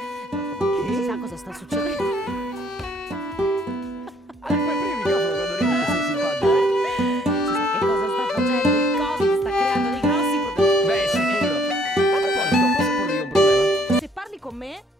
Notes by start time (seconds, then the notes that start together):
Already playing: B4
0.32 D4 B4
0.61 G4
0.88 B3
1.71 D4 D5
1.99 G4 B4
2.13 A4
2.27 B3 B4
2.55 G4
2.83 F#4
3.10 D4 E4
3.39 G4
3.67 B3
4.50 D4 B4
5.02 G4 D5 F#6
5.34 D5
5.60 B3 E5
5.88 D4
6.17 D5
6.43 G4 B4
6.72 B4
6.98 B3
7.26 D4 G4
7.48 E6
7.53 A4 G6
7.81 G4 B4
8.10 B4
8.29 D5
8.37 B3 C5
8.65 D4
8.94 B4
9.20 G4
9.49 G4
9.75 B3
10.03 D4 B4
10.58 G4 D5
10.86 D5
11.13 B3 E5
11.41 D4 D5
11.70 F#5 A6
11.85 B6
11.97 G4 G5
12.25 G5
12.52 B3 A5
12.70 A6
12.79 D4 B4
13.08 C5
13.35 G4 D5
13.90 B3 D5